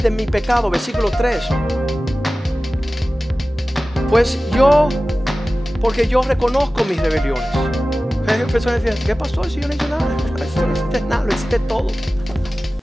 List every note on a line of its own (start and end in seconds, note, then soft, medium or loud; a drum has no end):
0.00 0.20 F1 loud
0.00 1.46 D#3 medium
0.00 1.47 G#3 medium
0.00 1.47 C4 medium
0.00 1.47 F4 medium
0.00 1.47 C5 medium
0.19 0.28 G#1 loud
0.19 closed hi-hat medium
0.28 0.37 F2 loud
0.28 kick loud
0.38 0.56 F1 loud
0.38 closed hi-hat soft
0.44 closed hi-hat medium
0.50 closed hi-hat medium
0.56 0.75 F1 loud
0.56 closed hi-hat medium
0.75 snare loud
0.75 clap loud
0.75 closed hi-hat medium
0.80 closed hi-hat medium
0.85 closed hi-hat medium
0.89 closed hi-hat soft
0.94 1.12 F1 loud
0.94 1.12 D#5 medium
0.94 kick loud
0.94 closed hi-hat soft
1.01 closed hi-hat medium
1.07 closed hi-hat medium
1.13 1.33 F1 loud
1.13 1.31 F5 medium
1.13 kick loud
1.13 closed hi-hat medium
1.32 1.43 D#1 loud
1.32 1.50 F5 medium
1.32 open hi-hat medium
1.41 1.50 F1 loud
1.50 1.69 C2 loud
1.50 3.92 D#3 medium
1.50 3.92 A#3 medium
1.50 3.92 C4 medium
1.50 3.92 G4 medium
1.50 3.93 C5 medium
1.50 kick loud
1.50 closed hi-hat medium
1.70 1.99 C2 loud
1.70 closed hi-hat medium
1.88 closed hi-hat medium
1.98 2.07 C3 medium
2.07 2.44 G2 loud
2.07 kick loud
2.07 closed hi-hat medium
2.25 snare loud
2.25 clap loud
2.25 closed hi-hat medium
2.45 2.72 C2 loud
2.45 kick loud
2.45 closed hi-hat medium
2.64 closed hi-hat medium
2.74 3.01 C2 loud
2.74 kick medium
2.83 closed hi-hat soft
2.88 closed hi-hat medium
2.92 closed hi-hat medium
2.97 closed hi-hat medium
3.02 3.29 C2 loud
3.02 kick loud
3.02 closed hi-hat medium
3.21 closed hi-hat medium
3.30 3.39 C2 loud
3.30 kick loud
3.39 3.58 C2 loud
3.39 closed hi-hat medium
3.58 3.95 C2 loud
3.58 closed hi-hat medium
3.68 closed hi-hat medium
3.76 snare loud
3.76 clap loud
3.76 closed hi-hat medium
3.96 4.14 C2 loud
3.96 4.50 D#3 medium
3.96 4.53 A#3 medium
3.96 4.52 C4 medium
3.96 4.53 G4 medium
3.96 4.53 C5 medium
3.96 kick loud
3.96 closed hi-hat medium
4.15 4.51 D#2 loud
4.15 kick loud
4.15 closed hi-hat medium
4.34 open hi-hat medium
4.52 4.71 F1 loud
4.52 7.50 D#3 medium
4.52 7.50 G#3 medium
4.52 7.51 C4 medium
4.52 7.51 F4 medium
4.52 7.51 C5 medium
4.52 kick loud
4.52 closed hi-hat medium
4.72 5.01 F1 loud
4.72 closed hi-hat medium
4.91 closed hi-hat medium
5.00 5.09 G#1 loud
5.09 5.46 F1 loud
5.09 kick loud
5.09 closed hi-hat medium
5.27 snare loud
5.27 clap loud
5.27 closed hi-hat medium
5.47 5.67 F1 loud
5.47 kick loud
5.47 closed hi-hat medium
5.66 5.75 G#1 loud
5.66 closed hi-hat medium
5.75 6.03 F1 loud
5.75 kick medium
5.85 closed hi-hat soft
5.89 closed hi-hat medium
5.94 closed hi-hat medium
5.99 closed hi-hat medium
6.04 6.24 F1 loud
6.04 kick loud
6.04 closed hi-hat medium
6.23 6.31 G#1 loud
6.23 closed hi-hat medium
6.32 6.41 F2 loud
6.32 kick loud
6.41 6.60 F1 loud
6.41 closed hi-hat soft
6.48 closed hi-hat medium
6.54 closed hi-hat medium
6.60 6.78 F1 loud
6.60 closed hi-hat medium
6.78 snare loud
6.78 clap loud
6.78 closed hi-hat medium
6.84 closed hi-hat medium
6.89 closed hi-hat medium
6.93 closed hi-hat soft
6.98 7.16 F1 loud
6.98 7.16 D#5 medium
6.98 kick loud
6.98 closed hi-hat soft
7.04 closed hi-hat medium
7.11 closed hi-hat medium
7.17 7.37 F1 loud
7.17 7.35 F5 medium
7.17 kick loud
7.17 closed hi-hat medium
7.36 7.47 D#1 loud
7.36 7.53 F5 medium
7.36 open hi-hat medium
7.45 7.54 F1 loud
7.54 7.73 C2 loud
7.54 9.95 D#3 medium
7.54 9.96 A#3 medium
7.54 9.96 C4 medium
7.54 9.96 G4 medium
7.54 9.96 C5 medium
7.54 kick loud
7.54 closed hi-hat medium
7.74 8.03 C2 loud
7.74 closed hi-hat medium
7.92 closed hi-hat medium
8.02 8.11 C3 loud
8.11 8.47 G2 loud
8.11 kick loud
8.11 closed hi-hat medium
8.29 snare loud
8.29 clap loud
8.29 closed hi-hat medium
8.49 8.76 C2 loud
8.49 kick loud
8.49 closed hi-hat medium
8.68 closed hi-hat medium
8.77 9.04 C2 loud
8.77 kick loud
8.87 closed hi-hat soft
8.92 closed hi-hat medium
8.96 closed hi-hat medium
9.01 closed hi-hat medium
9.06 9.33 C2 loud
9.06 kick loud
9.06 closed hi-hat medium
9.24 closed hi-hat medium
9.34 9.43 C2 loud
9.34 kick loud
9.43 9.61 C2 loud
9.43 closed hi-hat medium
9.62 9.98 C2 loud
9.62 closed hi-hat medium
9.72 closed hi-hat medium
9.80 snare loud
9.80 clap loud
9.80 closed hi-hat medium
9.99 10.18 C2 loud
9.99 10.54 D#3 medium
9.99 10.56 A#3 medium
9.99 10.55 C4 medium
9.99 10.57 G4 medium
9.99 10.56 C5 medium
9.99 kick loud
9.99 closed hi-hat medium
10.19 10.55 D#2 loud
10.19 kick loud
10.19 closed hi-hat medium
10.38 open hi-hat medium
10.55 10.75 F1 loud
10.55 12.79 D#3 medium
10.55 12.79 G#3 medium
10.55 12.79 C4 medium
10.55 12.79 F4 medium
10.55 12.79 C5 medium
10.55 kick loud
10.55 closed hi-hat medium
10.75 11.05 F1 loud
10.75 closed hi-hat medium
10.94 closed hi-hat medium
11.04 11.13 G#1 loud
11.13 11.49 F1 loud
11.13 kick loud
11.13 closed hi-hat medium
11.31 snare loud
11.31 clap loud
11.31 closed hi-hat medium
11.51 11.71 F1 loud
11.51 kick loud
11.51 closed hi-hat medium
11.70 11.79 G#1 loud
11.70 closed hi-hat medium
11.79 12.06 F1 loud
11.79 kick medium
11.89 closed hi-hat soft
11.93 closed hi-hat medium
11.98 closed hi-hat medium
12.03 closed hi-hat medium
12.08 12.28 F1 loud
12.08 kick loud
12.08 closed hi-hat medium
12.26 12.35 G#1 loud
12.26 closed hi-hat medium
12.36 12.45 F2 loud
12.36 kick loud
12.45 12.63 F1 loud
12.45 closed hi-hat soft
12.52 closed hi-hat medium
12.58 closed hi-hat medium
12.64 12.79 F1 loud
12.64 closed hi-hat medium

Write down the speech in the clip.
de mi pecado, versículo 3. Pues yo, porque yo reconozco mis rebeliones. Hay personas que dicen, ¿qué pasó si yo no hice nada? Tú no hiciste nada, lo hiciste todo.